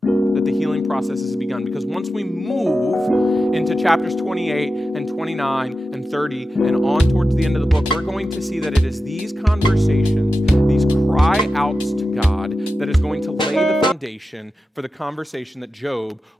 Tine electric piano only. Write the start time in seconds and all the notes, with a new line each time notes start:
0.03 G#3 B3 C#4
0.07 F#4 A#4
2.50 C#5
2.66 F#4 D#5
2.93 A#4 F#5
3.08 A3 C4 D#4 F#4
3.13 B4
6.56 G#3 C4 E4 F#4
6.61 B4
9.62 G#3 C4 D#4 F#4 A#4
10.48 G#3 C#4 D#4 F#4
10.53 B4
13.10 D#4 B4
13.54 C#5
13.81 F#4 D#5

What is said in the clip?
that the healing process has begun. Because once we move into chapters 28 and 29 and 30 and on towards the end of the book, we're going to see that it is these conversations, these cry outs to God, that is going to lay the foundation for the conversation that Job